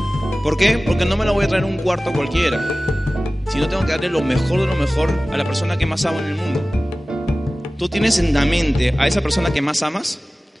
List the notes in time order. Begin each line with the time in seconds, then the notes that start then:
Already playing: G1 C6
0.14 cowbell, high conga
0.22 A3 C4 E4 F#4
0.32 B5, cowbell, high conga, claves
0.50 high conga
0.58 A3 B3 D4 F4
0.68 cowbell, high conga
0.86 E1 A3 B3 D4 F4, cowbell, high conga, low conga, claves
1.04 cowbell, high conga
1.23 G#3 C4 D4 G4, high conga
1.41 A1 G#3 C4 D4 E4, cowbell, high conga, claves
1.59 high conga
1.78 cowbell, high conga
1.96 G5, high conga
2.06 B3 C4 E4 G4
2.15 B5, cowbell, high conga, claves
2.24 B3 C4 E4 A4
2.34 D2 E6
2.52 A3 C4 E4 F#4 F#6, cowbell, high conga
2.70 high bongo, high conga, claves
2.88 G1, cowbell, high bongo, high conga
3.07 cowbell, low bongo, high conga
3.15 A3 C4 E4 F#4
3.25 high bongo, high conga, claves
3.43 A4, high conga
3.53 A3 B3 D4 F4
3.62 high bongo, high conga
3.80 D2 A3 B3 D4 F4 G4, high conga, low conga, claves
3.99 G4, high bongo, high conga
4.16 A3 B3 D4 E4 A4, high conga
4.34 C2 A3 B3 D4 E4 B4, high bongo, low bongo, high conga, claves
4.54 C5, high conga
4.72 high bongo, high conga
4.90 A#4, high bongo, high conga
4.98 G3 A#3 D4 E4
5.09 high bongo, high conga, claves
5.17 G3 A#3 D4 E4
5.27 G2 A4, high bongo
5.44 G3 A#3 D4 G4, high bongo, high conga
5.64 high conga, claves
5.81 G2, high bongo, low bongo, high conga
6.01 G4, high bongo, high conga
6.09 G3 A#3 D4 E4
6.19 high bongo, high conga, claves
6.37 A4, high conga
6.45 A3 B3 D4 F4
6.55 high bongo, high conga
6.72 D2 A3 B3 D4 F4, high conga, low conga, claves
6.92 high bongo, high conga
7.08 A3 B3 D4 F4, high conga
7.27 D2 A3 B3 D4 F4, high bongo, low bongo, high conga, claves
7.47 high conga
7.65 high bongo, high conga
7.83 high bongo, high conga
7.92 A3 C4 E4 F4
8.01 high bongo, high conga, claves
8.09 A3 C4 E4 F4
8.19 G1, high bongo
8.37 A3 B3 D4 F4, high bongo, high conga
8.56 high conga, claves
8.75 C2, high bongo, low bongo, high conga
8.93 high bongo, high conga
9.01 A3 B3 D4 F4
9.12 high bongo, high conga, claves
9.30 A#4, high conga
9.37 G3 A#3 D4 E4
9.48 high bongo, high conga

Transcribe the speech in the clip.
¿Por qué? Porque no me la voy a traer un cuarto cualquiera si no tengo que darle lo mejor de lo mejor a la persona que más amo en el mundo? ¿Tú tienes en la mente a esa persona que más amas?